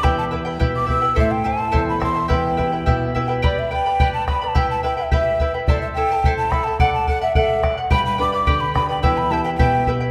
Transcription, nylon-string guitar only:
\new Staff \with { instrumentName = "Nylon-string guitar" } { \time 2/4 \key e \minor \tempo 4 = 107 e,8 <e' g' b'>8 b,8 <e' g' b'>8 | a,8 <e' a' c''>8 e,8 <e' a' c''>8 | e,8 <e' g' b'>8 b,8 <e' g' b'>8 | r2 |
r2 | r2 | r2 | g,8 <d' g' b'>8 d8 <d' g' b'>8 |
e,8 <e' g' b'>8 b,8 <e' g' b'>8 | }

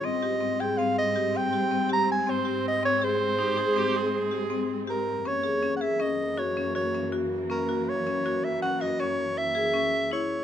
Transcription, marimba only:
\new Staff \with { instrumentName = "Marimba" } { \time 7/4 \key aes \major \tempo 4 = 161 c'8 g'8 c'8 aes'8 c'4 g'8 c'8 g'8 c'8 g'4 c'8 g'8~ | g'8 c'8 aes'4 ees'8 aes'8 c'4 r8 g'8 c'4 g'4 | des'8 aes'8 des'8 aes'8 des'4 ges'8 des'8 ges'8 des'8 ges'4 des'8 ges'8~ | ges'8 des'8 ges'4 des'8 ges'8 des'4 r8 aes'8 des'4 fes'4 | }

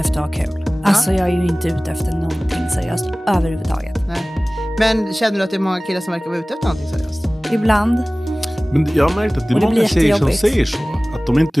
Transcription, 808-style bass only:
\new Staff \with { instrumentName = "808-style bass" } { \clef bass \time 4/4 \key ees \minor \tempo 4 = 146 ees,8. ees,8. ees4 ees,4.~ | ees,8. ees,4 ees,8. bes,8. des,16 r8 | aes,,8 aes,16 aes,,8 ces,16 aes,,8 ees8 aes,,4. | r1 |
ees,8. ees,8. ees4 ees,4.~ | ees,8. ees,4 ees,8. bes,8. des,16 r8 | aes,,8 aes,16 aes,,8 ces,16 aes,,8 ees8 aes,,4~ aes,,16 r16 | }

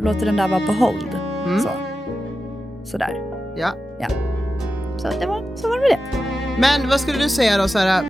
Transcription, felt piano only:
<<
  \new Staff \with { instrumentName = "Felt piano" } { \time 4/4 \key bes \minor \tempo 4 = 59 << { r2. aes''16 f''16 des''8 | r1 | } \\ { <ges ees' des''>8. r16 <ges ees' des''>8. r16 <aes des' bes'>8. r16 <aes des' bes'>8. r16 | <aes ges' c''>8. r16 <aes ges' ees''>8. r16 <bes e' c''>8. r16 <bes e' c''>8. r16 | } >> }
  \new Staff \with { instrumentName = "Felt piano" } { \clef bass \time 4/4 \key bes \minor <ees, ees>2 <bes,, bes,>2 | <c, c>2 <c, c>2 | }
>>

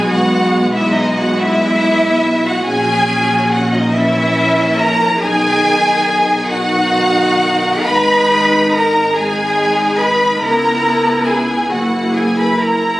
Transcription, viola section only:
\new Staff \with { instrumentName = "Viola section" } { \time 6/8 \key b \major \tempo 4. = 46 << { b4. b4. | cis'4. cis'4. | dis'4. dis'4. | dis'4. dis'4. |
e'4. e'4. | } \\ { gis2. | fis4. e4. | dis4. dis4. | gis4. gis4. |
b4. ais4. | } >> }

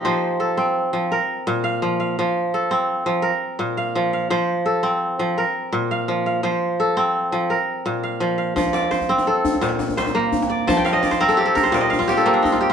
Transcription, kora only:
<<
  \new Staff \with { instrumentName = "Kora" } { \time 12/8 \key f \mixolydian \tempo 4. = 113 << { c''4 a'4. r8 bes'4. f''4 f''8~ | f''8 r8 a'4. r8 bes'4. f''4 f''8 | c''4 a'4. r8 bes'4. f''4 f''8 | c''4 a'4. r8 bes'4. f''4 f''8~ |
f''8 d''8 c''4 a'4. r8 c''4. d''8~ | d''8 r1 r4. | } \\ { ees'16 r1 r4. r16 | r1. | r1. | r1. |
r1. | a''16 g''16 f''16 ees''16 d''16 c''16 bes'16 a'16 g'16 a'16 bes'16 c''16 d''16 ees''16 f''16 f'16 g'16 a'16 c'16 d'16 ees'16 f'16 g'8 | } >> }
  \new Staff \with { instrumentName = "Kora" } { \clef bass \time 12/8 \key f \mixolydian f4 r8 c'4 f8 r4 bes,4 f4 | f4 r8 c'4 f8 r4 bes,4 f4 | f4 r8 c'4 f8 r4 bes,4 f4 | f4 r8 c'4 f8 r4 bes,4 f4 |
f4 r8 c'4 r8 bes,4 r8 bes4 r8 | f4 r8 c'4 r8 bes,4 r8 bes4 r8 | }
>>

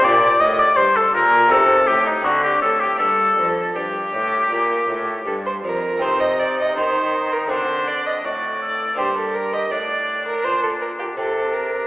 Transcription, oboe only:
\new Staff \with { instrumentName = "Oboe" } { \time 4/4 \key g \minor \tempo 4 = 81 d''8 ees''16 d''16 c''16 a'16 bes'8 a'8 g'16 ees'16 fis'16 g'16 a'16 g'16 | a'8. r16 g'2~ g'8 r8 | ees'2 d'4 fis'8 a'8 | g'4 d'2 d'4 | }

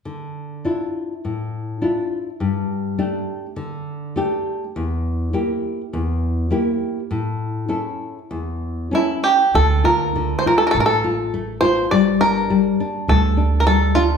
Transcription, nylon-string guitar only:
\new Staff \with { instrumentName = "Nylon-string guitar" } { \time 4/4 \key d \minor \tempo 4 = 102 d4 <d' e' f'>4 a,4 <d' e' f'>4 | g,4 <a d' g'>4 d4 <a d' g'>4 | e,4 <bes e' g'>4 e,4 <bes e' g'>4 | a,4 <cis' e' a'>4 e,4 <cis' e' a'>4 |
d8 f'8 d8 f'8 a8 f'8 a8 f'8 | g8 d'8 g8 d'8 g8 d'8 g8 d'8 | }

